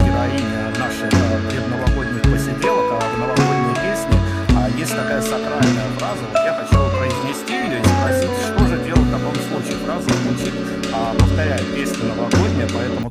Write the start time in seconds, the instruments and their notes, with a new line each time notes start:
Already playing: clean electric guitar C#4
0.00 cello F#2, tonewheel organ A3 C#4 E4 G#5, kick
0.38 ride
0.74 ride
1.11 cello F#2, snare, ride
1.50 ride
1.87 kick, ride
2.24 cello C#3, kick, ride
2.62 clean electric guitar B4, ride
3.00 clean electric guitar A4, ride
3.36 cello C#3, clean electric guitar F#4, snare, ride
3.75 clean electric guitar E4, ride
4.12 cello F#2, kick, ride
4.49 cello B2, tonewheel organ A3 C#4 D4 F#4, kick, ride
4.88 clean electric guitar A3, ride
5.25 ride
5.60 cello B2, snare, ride
5.99 ride
6.35 clean electric guitar E5, ride
6.72 cello F#2, clean electric guitar C#5, kick, ride
6.94 clean electric guitar C5
7.10 clean electric guitar B4, ride
7.32 clean electric guitar A4
7.47 ride
7.52 clean electric guitar F#4
7.67 clean electric guitar E4
7.84 cello F#2, clean electric guitar C#4, snare, ride
8.07 clean electric guitar C4
8.22 ride
8.28 clean electric guitar B3
8.43 clean electric guitar A3
8.58 cello B2, clean electric guitar B3, kick, ride
8.96 cello B2, tonewheel organ F#3 A3 C#4 D4, kick, ride
9.34 ride
9.71 ride
10.08 cello B2, snare, ride
10.45 ride
10.83 ride
11.19 cello F#2, kick, ride
11.57 ride
11.94 ride
12.31 cello F#2, snare, ride
12.69 ride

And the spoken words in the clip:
героинь наших а, предновогодних посиделок а, в новогодней песне а, есть такая сакральная фраза. Вот я хочу произнести ее и спросить, что же делать в таком случае. Фраза звучит, а, повторяю, песня новогодняя, поэтому